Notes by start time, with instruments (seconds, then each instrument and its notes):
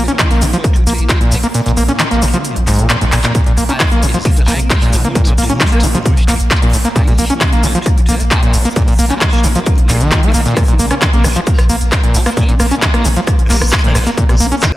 0.08 acid bass C#4, closed hi-hat, shaker
0.19 acid bass D#3, kick, clap, closed hi-hat, shaker
0.31 sub bass A#1, acid bass A#3, closed hi-hat, shaker
0.41 sub bass A#1, acid bass G#2, open hi-hat, shaker
0.53 acid bass F3, closed hi-hat, shaker
0.64 kick, closed hi-hat, shaker
0.76 sub bass A#1, closed hi-hat, shaker
0.87 sub bass A#1, acid bass A#3, open hi-hat, shaker
0.98 sub bass A#1, closed hi-hat, shaker
1.09 kick, clap, closed hi-hat, shaker
1.21 sub bass A#1, acid bass A#2, closed hi-hat, shaker
1.32 sub bass A#1, acid bass G#2, open hi-hat, shaker
1.43 acid bass A#3, closed hi-hat, shaker
1.54 acid bass A#2, closed hi-hat, shaker
1.66 sub bass A#1, acid bass A#2, closed hi-hat, shaker
1.77 sub bass A#1, acid bass A#3, open hi-hat, shaker
1.89 acid bass C#4, closed hi-hat, shaker
1.99 acid bass D#3, clap, closed hi-hat, shaker
2.11 sub bass A#1, acid bass A#3, closed hi-hat, shaker
2.22 sub bass A#1, acid bass G#2, open hi-hat, shaker
2.34 acid bass F3, closed hi-hat, shaker
2.45 closed hi-hat, shaker
2.56 sub bass A#1, closed hi-hat, shaker
2.67 sub bass A#1, acid bass G#2, clap, open hi-hat, shaker
2.79 sub bass A#1, acid bass A#2, closed hi-hat, shaker
2.90 acid bass A#2, clap, closed hi-hat, shaker
3.01 sub bass A#1, acid bass G#2, closed hi-hat, shaker
3.12 sub bass A#1, acid bass A#2, clap, open hi-hat, shaker
3.24 acid bass A#2, clap, closed hi-hat, shaker
3.35 acid bass A#2, kick, closed hi-hat, shaker
3.46 sub bass A#1, acid bass A#2, closed hi-hat, shaker
3.57 sub bass A#1, acid bass A#3, open hi-hat, shaker
3.69 acid bass C#4, closed hi-hat, shaker
3.80 acid bass D#3, kick, clap, closed hi-hat, shaker
3.91 sub bass A#1, acid bass A#3, closed hi-hat, shaker
4.02 sub bass A#1, acid bass G#2, open hi-hat, shaker
4.14 acid bass F3, closed hi-hat, shaker
4.25 kick, closed hi-hat, shaker
4.36 sub bass A#1, closed hi-hat, shaker
4.47 sub bass A#1, acid bass A#3, open hi-hat, shaker
4.59 sub bass A#1, closed hi-hat, shaker
4.70 kick, clap, closed hi-hat, shaker
4.82 sub bass A#1, acid bass A#2, closed hi-hat, shaker
4.93 sub bass A#1, acid bass G#2, open hi-hat, shaker
5.04 acid bass A#3, closed hi-hat, shaker
5.15 acid bass A#2, kick, closed hi-hat, shaker
5.27 sub bass A#1, acid bass A#2, closed hi-hat, shaker
5.38 sub bass A#1, acid bass A#3, open hi-hat, shaker
5.49 acid bass C#4, closed hi-hat, shaker
5.60 acid bass D#3, kick, clap, closed hi-hat, shaker
5.72 sub bass A#1, acid bass A#3, closed hi-hat, shaker
5.83 sub bass A#1, acid bass G#2, open hi-hat, shaker
5.95 acid bass F3, closed hi-hat, shaker
6.06 kick, closed hi-hat, shaker
6.17 sub bass A#1, closed hi-hat, shaker
6.28 sub bass A#1, acid bass A#3, clap, open hi-hat, shaker
6.39 sub bass A#1, closed hi-hat, shaker
6.51 kick, clap, closed hi-hat, shaker
6.62 sub bass A#1, acid bass A#2, closed hi-hat, shaker
6.73 sub bass A#1, acid bass G#2, open hi-hat, shaker
6.85 acid bass A#3, closed hi-hat, shaker
6.96 acid bass A#2, kick, closed hi-hat, shaker
7.07 sub bass A#1, acid bass A#2, closed hi-hat, shaker
7.18 sub bass A#1, acid bass A#3, open hi-hat, shaker
7.30 acid bass C#4, closed hi-hat, shaker
7.41 acid bass D#3, kick, clap, closed hi-hat, shaker
7.52 sub bass A#1, acid bass A#3, closed hi-hat, shaker
7.63 sub bass A#1, acid bass G#2, open hi-hat, shaker
7.75 acid bass F3, closed hi-hat, shaker
7.86 kick, closed hi-hat, shaker
7.97 sub bass A#1, closed hi-hat, shaker
8.08 sub bass A#1, acid bass A#3, open hi-hat, shaker
8.20 sub bass A#1, closed hi-hat, shaker
8.31 kick, clap, closed hi-hat, shaker
8.43 sub bass A#1, acid bass A#2, closed hi-hat, shaker
8.54 sub bass A#1, acid bass G#2, open hi-hat, shaker
8.65 acid bass A#3, closed hi-hat, shaker
8.76 acid bass A#2, kick, closed hi-hat, shaker
8.88 sub bass A#1, acid bass A#2, closed hi-hat, shaker
8.99 sub bass A#1, acid bass A#3, open hi-hat, shaker
9.10 acid bass C#4, closed hi-hat, shaker
9.21 acid bass D#3, kick, clap, closed hi-hat, shaker
9.33 sub bass A#1, acid bass A#3, closed hi-hat, shaker
9.44 sub bass A#1, acid bass G#2, open hi-hat, shaker
9.55 acid bass F3, closed hi-hat, shaker
9.66 kick, closed hi-hat, shaker
9.78 sub bass A#1, closed hi-hat, shaker
9.89 sub bass A#1, acid bass A#2, clap, open hi-hat, shaker
10.00 sub bass A#1, acid bass D#3, closed hi-hat, shaker
10.12 kick, clap, closed hi-hat, shaker
10.23 sub bass A#1, acid bass A#3, closed hi-hat, shaker
10.34 sub bass A#1, acid bass A#3, open hi-hat, shaker
10.46 acid bass A#2, closed hi-hat, shaker
10.57 acid bass A#2, kick, cross-stick, closed hi-hat, shaker
10.68 sub bass A#1, acid bass A#2, closed hi-hat, shaker
10.79 sub bass A#1, acid bass A#3, open hi-hat, shaker
10.91 acid bass C#4, cross-stick, closed hi-hat, shaker
11.02 acid bass D#3, kick, clap, closed hi-hat, shaker
11.13 sub bass A#1, acid bass A#3, closed hi-hat, shaker
11.24 sub bass A#1, acid bass G#2, cross-stick, open hi-hat, shaker
11.36 acid bass F3, closed hi-hat, shaker
11.47 kick, closed hi-hat, shaker
11.58 sub bass A#1, cross-stick, closed hi-hat, shaker
11.69 sub bass A#1, acid bass A#3, open hi-hat, shaker
11.81 sub bass A#1, closed hi-hat, shaker
11.92 kick, cross-stick, clap, closed hi-hat, shaker
12.03 sub bass A#1, acid bass A#2, closed hi-hat, shaker
12.14 sub bass A#1, acid bass G#2, open hi-hat, shaker
12.26 acid bass A#3, cross-stick, closed hi-hat, shaker
12.37 acid bass A#2, kick, closed hi-hat, shaker
12.49 sub bass A#1, acid bass A#2, closed hi-hat, shaker
12.60 sub bass A#1, acid bass A#3, cross-stick, open hi-hat, shaker
12.71 acid bass C#4, closed hi-hat, shaker
12.82 acid bass D#3, kick, clap, closed hi-hat, shaker
12.94 sub bass A#1, acid bass A#3, cross-stick, closed hi-hat, shaker
13.05 sub bass A#1, acid bass G#2, open hi-hat, shaker
13.16 acid bass F3, closed hi-hat, shaker
13.27 kick, cross-stick, closed hi-hat, shaker
13.39 sub bass A#1, closed hi-hat, shaker
13.50 sub bass A#1, acid bass A#3, clap, open hi-hat, shaker
13.61 sub bass A#1, cross-stick, closed hi-hat, shaker
13.72 kick, clap, closed hi-hat, shaker
13.84 sub bass A#1, acid bass A#2, closed hi-hat, shaker
13.95 sub bass A#1, acid bass G#2, cross-stick, open hi-hat, shaker
14.07 acid bass A#3, closed hi-hat, shaker
14.17 acid bass A#2, kick, closed hi-hat, shaker
14.29 sub bass A#1, acid bass A#2, cross-stick, closed hi-hat, shaker
14.40 sub bass A#1, acid bass A#3, open hi-hat, shaker
14.52 acid bass C#4, closed hi-hat, shaker
14.63 acid bass D#3, kick, cross-stick, clap, closed hi-hat, shaker